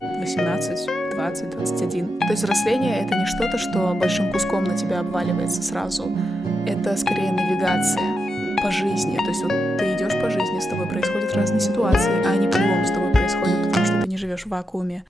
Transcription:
Already playing: F#5
0.05 D#3 A#3 C#4 F#4
0.24 A#3 C#4 F#4
0.36 A#2 D#3 A#3 C#4 F#4 D#5
0.66 D#3 A#3 C#4 F#4
0.88 C#5
1.15 A#3 C#4 F#4
1.27 D#3 A#3 C#4 F#4
1.58 A#2 D#3 A#3 C#4 F#4
1.88 D#3 A#3 C#4 F#4
2.07 A#3 C#4 F#4
2.19 A#2 F3 G#3 C#4 F4 G#5
2.50 F3 G#3 C#4 F4 G#5
2.68 G#3 C#4 F4
2.80 A#2 F3 G#3 C#4 F4
3.11 F3 G#3 C#4 F#5
3.42 F5
3.60 G#3 C#4 F4
3.71 F3 G#3 C#4 F4
4.02 A#2 F3 G#3 C#4 F4 D#5
4.32 F3 G#3 C#4 F4 C#5
4.50 G#3 C#4 F4
4.63 A#2 F3 G#3 C#4 F4
4.92 F3 G#3 C#4 F4
5.11 G#3 C#4 F4
5.23 A#2 F3 G#3 C#4 F4
5.53 F3 G#3 C#4 F4
6.01 G#3 C#4 F4
6.14 F3 G#3 C#4 F4
6.44 A#2 F3 G#3 C#4 F4
6.74 F3 G#3 C#4 F4
6.92 G#3 C#4 F4
7.05 A#2 D#3 G#3 C#4 F#4 G#5
7.36 D#3 G#3 C#4 F#4 G#5
7.54 G#3 C#4 F#4
7.67 A#2 D#3 G#3 C#4 F#4 F#5
7.97 D#3 G#3 C#4 F#4 A#5
8.16 G#5
8.28 F#5
8.45 G#3 C#4 F#4
8.57 D#3 G#3 C#4 F#4 G#5
8.88 A#2 D#3 G#3 C#4 F#4
9.18 D#3 G#3 C#4 A#5
9.37 G#3 C#4 F#4
9.49 A#2 D#3 A#3 C#4 F#4 C#5
9.79 D#3 A#3 C#4 F#4 D#5
9.97 A#3 C#4 F#4
10.10 A#2 D#3 A#3 C#4 F#4 D#5
10.40 D#3 A#3 C#4 F#4 A#5
10.58 G#5
10.70 G#2 D#3 F#3 G#3 C4 G#4
10.89 F#3 G#3 C4 G#4
11.01 F#3 G#3 G#4 C5
11.32 G#2 D#3 F#3 G#3 C4 G#4
11.61 F#3 G#3 C4 G#4
11.80 F#3 G#3 C4 G#4
11.91 A#2 F3 G#3 C#4 F4 G#4 A#4 F5, kick
12.22 F3 G#3 C#4 F4, tambourine
12.53 A#2 F3 G#3 C#4 F4 G#4, clap
12.83 F3 G#3 C#4 F4, tambourine
13.01 G#3 C#4 F4
13.14 G#3 G#4, kick
13.44 F3 G#3 C#4 F4, tambourine
13.74 A#2 F3 G#3 C#4 F4, clap

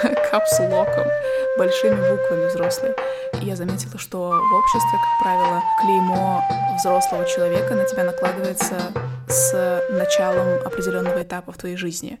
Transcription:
0.00 D5
0.17 darbuka tek
0.35 D#5
0.52 darbuka dum
0.70 D5, darbuka ka
0.76 D#5
0.83 D5
0.87 darbuka dum
1.23 C5
1.75 darbuka ka
1.92 darbuka dum
2.63 darbuka tek
2.81 darbuka ka
2.98 darbuka tek
3.33 riq, darbuka dum
3.51 riq, darbuka ka
3.68 riq, darbuka dum
4.04 riq
4.31 D6
4.39 C6
4.58 darbuka ka
4.72 A#5, riq, darbuka dum
4.92 riq
5.44 riq, darbuka tek
5.61 A5, darbuka ka
5.80 riq
6.07 A5
6.13 G5, riq, darbuka dum
6.32 darbuka ka
6.50 riq, darbuka dum
6.67 riq, darbuka ka
6.84 G5, riq
7.18 C5, darbuka ka
7.38 riq, darbuka ka
7.55 riq, darbuka dum
7.72 darbuka ka
7.90 riq, darbuka ka
8.08 riq
8.25 riq, darbuka tek
8.43 riq, darbuka ka
8.60 riq, darbuka tek
8.79 riq
8.96 darbuka dum
9.13 darbuka ka
9.29 C5, darbuka dum
9.48 darbuka ka
9.65 darbuka ka
9.99 D5
10.33 C5, darbuka dum
10.53 darbuka ka
10.70 A#4
10.89 darbuka ka
11.05 C5, darbuka tek

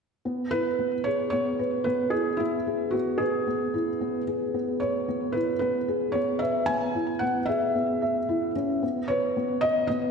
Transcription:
0.25 B3
0.51 E4 B4
0.79 B3
1.04 G#4 C#5
1.30 B3 C#5
1.59 B4
1.84 B3 B4
2.10 E4 G#4
2.37 B3 E4
2.67 G#4
2.91 B3 F#4
3.18 G#4 B4
3.47 B3
3.74 E4
4.01 B3
4.27 G#4
4.54 B3
4.80 B4 C#5
5.08 B3
5.32 E4 B4
5.59 B3 B4
5.88 G#4
6.12 B3 C#5
6.39 B4 E5
6.66 B3 G#5
6.95 E4
7.19 B3 F#5
7.46 G#4 E5
7.75 B3
8.02 E5
8.29 E4
8.56 C#4
8.83 B3
9.08 B4 C#5
9.37 B3
9.61 D#5
9.87 B3 D#5

